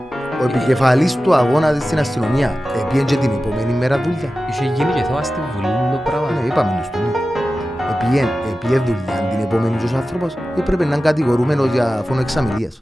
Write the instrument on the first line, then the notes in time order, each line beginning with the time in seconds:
grand piano
Already playing: G#5
0.12 C#3 A#3
0.32 D#3
0.53 C#3 G#3 F5
0.75 A#3
0.96 B2 B3
1.18 G#3
1.38 A#2 A#3 F#5
1.81 G#2 B3
2.23 F#2 C#4 D#5
2.65 B3 C#5
2.88 A#3
3.08 F2 C#4 G#4
3.52 D#4
3.93 G#2 F4
4.36 F#4
4.58 G#4
4.80 D#2 F#4 A#4
5.22 D#4 C5
5.42 D#4
5.64 F#4 C#5
6.06 A#4
6.29 F4
6.50 F#2 F#4 D#5
6.94 F2 G#4
7.15 A#4
7.35 D#2 G#4 C5
7.57 F2
7.79 F#2 F#4
8.00 D#2
8.22 F2 F4 C#5
8.64 F#2 D#4
9.08 G#2 C#4 F5
9.50 F#2
9.73 F2
9.95 C#2 F4
10.16 D#4
10.37 D#2 C#4
10.59 C4
10.80 F2 A#3
11.21 F#2 C4
11.43 G#2
11.64 F#2 C#4
12.08 D#2
12.29 D#2
12.50 F#2 D#4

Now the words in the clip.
Ο επικεφαλής του αγώνα στην αστυνομία επίεν και την επόμενη μέρα δουλειά. Είχε γίνει και θέμα στη Βουλή το πράγμα. Ναι, είπαμε τους το, ναι. Επίεν, επίεν δουλειά την επόμενη και ο άνθρωπος ή πρέπει να είναι κατηγορούμενος για φόνο εξαμελίας.